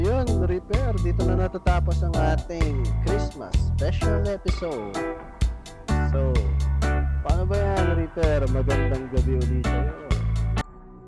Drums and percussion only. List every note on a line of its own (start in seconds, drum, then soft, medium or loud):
0.04 closed hi-hat soft
0.27 closed hi-hat medium
0.73 kick medium
0.73 cross-stick loud
0.73 closed hi-hat medium
0.98 closed hi-hat soft
1.20 closed hi-hat medium
1.67 kick loud
1.67 closed hi-hat medium
1.91 closed hi-hat soft
2.14 closed hi-hat medium
2.38 closed hi-hat soft
2.61 kick loud
2.61 cross-stick loud
2.61 closed hi-hat medium
2.85 closed hi-hat soft
3.07 closed hi-hat medium
3.31 closed hi-hat soft
3.54 kick loud
3.54 closed hi-hat medium
3.79 closed hi-hat medium
4.01 closed hi-hat medium
4.25 closed hi-hat soft
4.48 kick medium
4.48 cross-stick loud
4.48 closed hi-hat medium
4.71 closed hi-hat soft
4.94 closed hi-hat medium
5.41 kick loud
5.41 closed hi-hat loud
5.66 closed hi-hat soft
5.88 closed hi-hat medium
6.35 kick loud
6.35 cross-stick loud
6.35 closed hi-hat medium
6.60 closed hi-hat soft
6.82 closed hi-hat medium
7.29 kick loud
7.29 closed hi-hat medium
7.54 closed hi-hat soft
7.77 closed hi-hat medium
8.23 kick loud
8.23 cross-stick loud
8.23 closed hi-hat medium
8.47 closed hi-hat soft
8.70 closed hi-hat medium
8.94 closed hi-hat soft
9.17 kick loud
9.17 closed hi-hat medium
9.41 closed hi-hat soft
9.64 closed hi-hat medium
10.11 kick loud
10.11 cross-stick loud
10.11 closed hi-hat medium
10.36 closed hi-hat soft
10.58 closed hi-hat medium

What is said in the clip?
yun, Repair, dito na natatapos ang ating Christmas special episode. So, paano ba yan, Repair? Magandang gabi uli sa'yo.